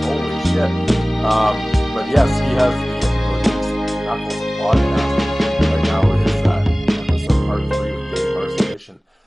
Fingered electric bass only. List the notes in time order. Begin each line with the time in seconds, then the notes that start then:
Already playing: D#2
0.44 F2
0.88 A#1
2.16 G#1
3.03 A#1
3.46 G#1
4.73 C#2
5.59 D#2
6.02 G#1
7.30 C#2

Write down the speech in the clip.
Holy shit! Um, but yes, he has the Nordiques Knuckles podcast, and right now is uh, episode part three with Dave Marcinyshyn.